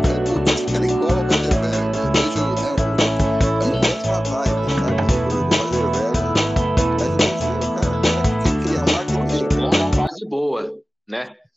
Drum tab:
HH |x-x-x-x-x-x-x-x-|x-x-x-x-x-x-x-x-|x-x-x-x-x-x-----|x-x-x-x-x-x-x-x-|
SD |----o-------o---|----o-------o---|----o-------o---|----o-------o---|
T1 |----------------|----------------|-------------o--|----------------|
T2 |----------------|----------------|--------------o-|----------------|
FT |----------------|----------------|---------------o|----------------|
BD |o---------o---o-|----------o---o-|o---------o-----|o---------o---o-|

HH |x-x-x-x-x-x-x-x-|x-x-x-x-x-x-x-x-|
SD |----o-------o---|----o-------o---|
T1 |----------------|----------------|
T2 |----------------|----------------|
FT |----------------|----------------|
BD |o---------o---o-|o---------o---o-|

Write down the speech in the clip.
Eu falei, puta, esse cara é igual ao Roger Vera. Eu vejo, né, o, a mesma vibe, sabe, do, do Roger Vera. Mas no ponto de vista, o cara é um cara que quer criar um market maker. É na parte boa, né?